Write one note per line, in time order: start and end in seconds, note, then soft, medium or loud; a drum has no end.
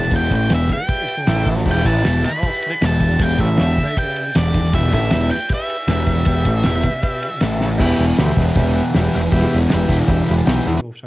0.00 0.11 E2 medium
0.00 0.11 B2 medium
0.00 0.12 E3 loud
0.00 0.11 A5 loud
0.00 snare soft
0.11 0.29 E1 loud
0.11 0.30 E2 loud
0.11 0.30 B2 loud
0.11 0.30 E3 loud
0.11 0.39 G4 medium
0.11 0.39 B4 medium
0.11 0.40 E5 medium
0.11 kick loud
0.11 ride loud
0.16 0.32 G5 loud
0.31 0.49 A1 medium
0.31 0.50 A2 medium
0.31 0.50 E3 loud
0.31 0.50 A3 loud
0.31 kick medium
0.31 ride medium
0.35 0.53 G5 loud
0.50 0.68 E1 medium
0.50 0.69 E2 medium
0.50 0.69 B2 medium
0.50 0.69 E3 medium
0.50 0.77 G4 medium
0.50 0.77 B4 medium
0.50 0.78 E5 medium
0.50 snare loud
0.50 ride loud
0.55 0.72 E5 loud
0.69 1.48 G5 loud
0.69 kick medium
0.69 ride medium
0.87 1.15 G4 medium
0.87 1.15 B4 medium
0.87 1.16 E5 medium
0.87 kick loud
0.87 ride medium
1.08 ride medium
1.27 1.63 A1 loud
1.27 1.65 A2 medium
1.27 1.65 E3 loud
1.27 1.65 A3 medium
1.27 1.55 E4 medium
1.27 1.55 A4 medium
1.27 1.55 E5 loud
1.27 snare loud
1.27 ride loud
1.46 kick medium
1.46 ride medium
1.57 snare soft
1.65 1.84 E1 loud
1.65 1.85 E2 medium
1.65 1.85 B2 loud
1.65 1.85 E3 loud
1.65 1.92 G4 medium
1.65 1.93 B4 medium
1.65 1.93 E5 medium
1.65 kick loud
1.65 crash loud
1.71 1.86 G5 loud
1.85 2.03 A1 loud
1.85 2.04 A2 loud
1.85 2.04 E3 loud
1.85 2.04 A3 loud
1.85 2.21 A5 medium
1.85 kick medium
1.85 ride medium
2.04 2.23 E1 loud
2.04 2.23 E2 medium
2.04 2.23 B2 medium
2.04 2.23 E3 loud
2.04 2.31 G4 medium
2.04 2.32 B4 medium
2.04 2.32 E5 medium
2.04 snare loud
2.04 ride medium
2.24 2.84 B5 loud
2.24 ride medium
2.43 2.71 G4 medium
2.43 kick loud
2.43 ride loud
2.47 2.72 B4 medium
2.47 2.72 E5 medium
2.63 ride medium
2.82 3.18 E1 loud
2.82 3.19 E2 medium
2.82 3.20 B2 medium
2.82 3.20 E3 loud
2.82 3.09 G4 medium
2.82 3.10 B4 medium
2.82 3.10 E5 medium
2.82 snare loud
2.82 ride loud
2.86 3.23 A5 loud
3.00 kick medium
3.00 ride medium
3.10 snare soft
3.19 3.38 E1 loud
3.19 3.39 E2 loud
3.19 3.39 B2 loud
3.19 3.39 E3 loud
3.19 3.47 G4 medium
3.19 3.48 B4 medium
3.19 3.48 E5 medium
3.19 3.40 G5 medium
3.19 kick loud
3.19 ride loud
3.38 3.57 A1 medium
3.38 3.58 A2 medium
3.38 3.58 E3 loud
3.38 3.59 A3 loud
3.38 3.98 E5 medium
3.38 kick medium
3.38 ride medium
3.57 3.77 E1 medium
3.57 3.77 E2 medium
3.57 3.77 B2 loud
3.57 3.77 E3 loud
3.57 3.86 G4 medium
3.57 3.86 B4 medium
3.57 3.86 E5 medium
3.57 snare loud
3.57 ride loud
3.78 kick medium
3.78 ride medium
3.97 4.24 G4 medium
3.97 4.24 B4 medium
3.97 4.24 E5 medium
3.97 4.34 G5 loud
3.97 kick loud
3.97 ride medium
4.16 ride medium
4.35 4.72 E1 loud
4.35 4.73 E2 medium
4.35 4.73 B2 loud
4.35 4.74 E3 loud
4.35 4.62 G4 medium
4.35 4.62 B4 medium
4.35 4.72 D5 medium
4.35 4.63 E5 medium
4.35 snare loud
4.35 ride medium
4.54 kick medium
4.54 ride medium
4.65 snare soft
4.72 4.92 E1 medium
4.72 4.93 E2 medium
4.72 4.92 B2 loud
4.72 4.91 E3 loud
4.72 5.00 G4 medium
4.72 5.00 B4 medium
4.72 5.01 E5 medium
4.72 4.93 E5 loud
4.72 kick loud
4.72 ride loud
4.92 5.11 A1 loud
4.92 5.11 A2 loud
4.92 5.11 E3 loud
4.92 5.12 A3 loud
4.92 5.30 E5 medium
4.92 kick medium
4.92 ride medium
5.11 5.30 E1 medium
5.11 5.31 E2 medium
5.11 5.31 B2 loud
5.11 5.31 E3 loud
5.11 5.39 G4 medium
5.11 5.39 B4 medium
5.11 5.40 E5 medium
5.11 snare loud
5.11 ride medium
5.29 5.51 G5 medium
5.29 ride medium
5.49 5.77 G4 medium
5.49 5.77 B4 medium
5.49 5.78 E5 medium
5.49 kick loud
5.49 ride loud
5.54 7.40 E5 medium
5.69 ride medium
5.87 6.24 E1 loud
5.87 6.26 E2 medium
5.87 6.26 B2 loud
5.87 6.15 G4 medium
5.87 6.15 B4 medium
5.87 6.15 E5 medium
5.87 snare loud
5.87 ride loud
5.91 6.27 E3 loud
6.07 kick medium
6.07 ride medium
6.17 snare soft
6.25 6.45 E1 medium
6.25 6.46 E2 loud
6.25 6.46 B2 loud
6.25 6.46 E3 loud
6.25 6.54 G4 medium
6.25 6.54 B4 medium
6.25 6.55 E5 loud
6.25 kick loud
6.25 ride loud
6.45 6.64 A1 loud
6.45 6.65 A2 medium
6.45 6.65 E3 loud
6.45 6.66 A3 loud
6.45 kick medium
6.45 ride medium
6.63 6.83 E1 medium
6.63 6.84 E2 medium
6.63 6.84 B2 medium
6.63 6.85 E3 loud
6.63 6.93 G4 medium
6.63 snare loud
6.63 ride medium
6.68 6.94 B4 medium
6.68 6.94 E5 loud
6.83 kick medium
6.83 ride medium
7.02 7.30 G4 medium
7.02 7.30 B4 medium
7.02 7.31 E5 medium
7.02 kick loud
7.02 ride medium
7.23 ride medium
7.41 7.78 A1 loud
7.41 7.80 A2 loud
7.41 7.80 E3 medium
7.41 7.81 A3 loud
7.41 7.68 E4 medium
7.41 7.69 A4 medium
7.41 7.70 E5 medium
7.41 snare loud
7.41 ride loud
7.61 snare medium
7.78 7.92 E1 loud
7.78 8.18 E2 medium
7.78 8.17 B2 loud
7.78 8.19 E3 loud
7.78 8.06 G4 loud
7.78 8.06 B4 loud
7.78 8.06 E5 loud
7.78 kick loud
7.78 crash loud
7.99 8.11 E1 medium
7.99 open hi-hat medium
8.18 8.31 D2 loud
8.18 8.39 E2 medium
8.18 8.38 B2 loud
8.18 8.39 E3 medium
8.18 8.45 G4 medium
8.18 8.45 B4 medium
8.18 8.46 E5 loud
8.18 snare loud
8.18 open hi-hat medium
8.36 8.49 E1 medium
8.36 8.55 E2 medium
8.36 8.56 B2 medium
8.36 8.57 E3 medium
8.36 kick medium
8.36 open hi-hat medium
8.48 snare soft
8.55 8.80 E1 medium
8.55 8.93 E2 medium
8.55 8.94 B2 loud
8.55 8.95 E3 loud
8.55 8.83 G4 medium
8.55 8.83 B4 medium
8.55 8.84 E5 medium
8.55 kick loud
8.55 open hi-hat medium
8.75 open hi-hat medium
8.94 9.08 E1 loud
8.94 9.14 E2 medium
8.94 9.14 B2 loud
8.94 9.15 E3 loud
8.94 9.21 G4 medium
8.94 9.21 B4 medium
8.94 9.22 E5 medium
8.94 snare loud
8.94 open hi-hat medium
9.13 9.27 E1 loud
9.13 9.31 E2 loud
9.13 9.32 B2 loud
9.13 9.32 E3 loud
9.13 open hi-hat medium
9.31 9.45 E1 loud
9.31 9.70 E2 loud
9.31 9.70 B2 loud
9.31 9.71 E3 loud
9.31 9.59 G4 loud
9.31 9.59 B4 loud
9.31 9.59 E5 loud
9.31 kick loud
9.31 open hi-hat loud
9.43 snare soft
9.52 9.66 E1 loud
9.52 open hi-hat medium
9.70 9.85 E1 loud
9.70 9.88 E2 medium
9.70 9.89 B2 medium
9.70 9.89 E3 medium
9.70 9.98 G4 medium
9.70 9.99 B4 medium
9.70 snare loud
9.70 open hi-hat medium
9.74 9.99 E5 loud
9.89 10.01 E1 medium
9.89 10.09 E2 medium
9.89 10.09 B2 medium
9.89 10.09 E3 medium
9.89 kick medium
9.89 open hi-hat medium
10.07 10.20 E1 loud
10.07 10.44 E2 loud
10.07 10.45 B2 medium
10.07 10.46 E3 loud
10.07 10.34 G4 medium
10.07 10.35 B4 medium
10.07 10.35 E5 loud
10.07 kick loud
10.07 open hi-hat medium
10.27 10.41 E1 loud
10.27 10.36 B5 medium
10.27 open hi-hat medium
10.37 10.46 A5 medium
10.45 10.59 B1 loud
10.45 10.65 E2 medium
10.45 10.65 B2 loud
10.45 10.66 E3 loud
10.45 10.72 G4 medium
10.45 10.73 B4 medium
10.45 10.64 E5 medium
10.45 10.64 G5 medium
10.45 snare loud
10.45 open hi-hat loud
10.65 10.81 E2 loud
10.65 10.78 E2 loud
10.65 10.81 B2 loud
10.65 10.81 E3 loud
10.65 10.81 E5 medium
10.65 open hi-hat medium